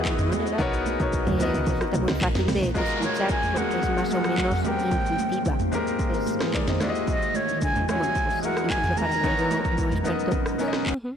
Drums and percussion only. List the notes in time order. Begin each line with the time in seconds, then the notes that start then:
0.05 kick, clap, high conga, shaker
0.19 mid tom, shaker
0.32 high conga, low conga, shaker
0.47 shaker
0.59 kick, low conga, shaker
0.74 shaker
0.86 high conga, shaker
1.00 kick, shaker
1.13 kick, shaker
1.27 mid tom, high conga, shaker
1.40 high conga, low conga, shaker
1.55 shaker
1.67 kick, low conga, shaker
1.81 cross-stick, shaker
1.94 high conga, shaker
2.08 cross-stick, snare, shaker
2.21 kick, clap, high conga, shaker
2.35 snare, mid tom, shaker
2.48 cross-stick, snare, open hi-hat, high conga, low conga, shaker
2.63 shaker
2.75 kick, low conga, shaker
2.90 shaker
3.02 high conga, shaker
3.16 shaker
3.29 kick, shaker
3.43 mid tom, high conga, shaker
3.56 cross-stick, high conga, low conga, shaker
3.71 shaker
3.83 kick, shaker
3.98 shaker
4.10 high conga, shaker
4.24 cross-stick, shaker
4.38 kick, clap, high conga, shaker
4.51 mid tom, shaker
4.65 high conga, low conga, shaker
4.79 shaker
4.91 kick, low conga, shaker
5.06 shaker
5.19 high conga, shaker
5.33 shaker
5.45 kick, shaker
5.60 mid tom, high conga, shaker
5.73 high conga, low conga, shaker
5.87 shaker
5.99 kick, shaker
6.14 shaker
6.26 high conga, shaker
6.41 cross-stick, snare, shaker
6.54 kick, clap, high conga, shaker
6.67 snare, mid tom, shaker
6.81 cross-stick, snare, high conga, low conga, shaker
6.95 shaker
7.07 kick, low conga, shaker
7.22 shaker
7.35 high conga, shaker
7.49 shaker
7.62 kick, shaker
7.76 mid tom, high conga, shaker
7.89 cross-stick, high conga, low conga, shaker
8.03 shaker
8.15 kick, shaker
8.30 shaker
8.43 high conga, shaker
8.57 cross-stick, shaker
8.70 kick, clap, high conga, shaker
8.84 mid tom, shaker
8.97 high conga, low conga, shaker
9.11 shaker
9.23 kick, low conga, shaker
9.38 shaker
9.51 high conga, shaker
9.65 kick, shaker
9.78 kick, shaker
9.92 mid tom, high conga, shaker
10.05 high conga, low conga, shaker
10.19 shaker
10.32 kick, low conga, shaker
10.46 cross-stick, shaker
10.59 high conga, shaker
10.73 cross-stick, snare, shaker
10.86 kick, clap, high conga, shaker